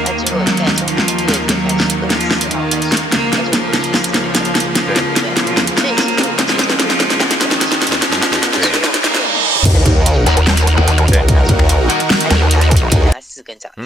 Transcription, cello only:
Already playing: A#3
0.26 F#3
0.88 F3
1.49 F#3
2.10 F3
2.51 D#3
3.12 A#3
3.53 F3
4.14 F3
4.75 F3
5.37 F3
5.77 A#3
6.39 G#3
6.79 F3
7.41 D#3
8.02 F3
8.63 G#3
9.04 A#3

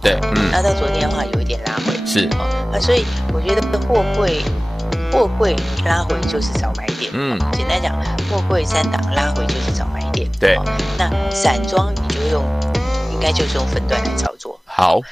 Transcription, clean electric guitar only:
1.00 A3 B3 D4 F#4
1.85 A3 B3 D4 E4
3.61 B3 C4 E4 G4
6.22 A3 B3 D4 F#4
8.83 A3 C4 E4 F#4
11.44 A3 B3 D4 F#4
14.05 B3 C4 E4 G4

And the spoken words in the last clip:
对。那到昨天的话。有一点拉回是哦，那所以我觉得货柜货柜拉回就是找买点，嗯，简单讲，货柜三档拉回就是找买点，对。那散装你就用，应该就是用分段来操作，好。